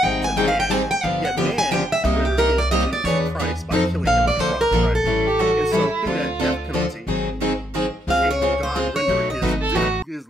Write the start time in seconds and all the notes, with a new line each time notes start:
0.03 G#1 D#3 G3 C4 D#4 G#4 G5
0.24 G#5
0.37 D#3 G3 C4 D#4 G#4 G5
0.48 F5
0.60 G5
0.70 D#3 G3 C4 D#4 G#4 G#5
0.91 G5
1.03 G1 D3 F3 B3 D4 G4 F5
1.25 F#5
1.38 D3 F3 B3 D4 G4 G5
1.58 G#5
1.71 D3 F3 B3 D4 G4 G5
1.92 E5
2.04 C2 C3 G3 A#3 D#4 G4 D#5
2.25 G4
2.37 C3 G3 A#3 D#4 G4 A#4
2.58 D5
2.71 C3 G3 A#3 D#4 G4 D#5
2.93 D5
3.04 E2 E3 B3 D4 G#4 B4 C#5
3.40 E3 B3 D4 G#4 B4
3.71 F2 F3 C4 D#4 A4
4.04 A#1 D3 F3 A#3 D4 A4 F5
4.28 D5
4.37 C2 D3 F3 A#3 D4 A4 C5
4.61 A#4
4.71 A#1 D3 F3 A#3 D4 A4
4.95 A4
5.04 A1 E3 G3 C#4 E4 A4
5.26 G4
5.39 E3 G3 C#4 E4 F#4 A4
5.72 E3 G3 C#4 E4 A4
6.05 D2 D3 F3 C4 D4 F4 A4
6.39 D3 F3 C4 D4 A4
6.73 D3 F3 C4 D4 A4
7.07 G#1 D#3 F#3 C4 D#4 G#4
7.40 D#3 F#3 C4 D#4 G#4
7.74 D#3 F#3 C4 D#4 G#4
8.07 C#2 C#3 G#3 C4 F4 G#4 F5
8.31 C#5
8.42 C#3 G#3 C4 F4 G#4
8.63 C5
8.75 C#3 G#3 C4 F4 G#4
8.96 C#5
9.08 B1 B2 F#3 A3 D#4 F#4 B4
9.30 D#5
9.42 G#1 B2 F#3 A3 D#4 F#4 B4
9.61 A4
9.75 A1 B2 F#3 A3 D#4 F#4 B4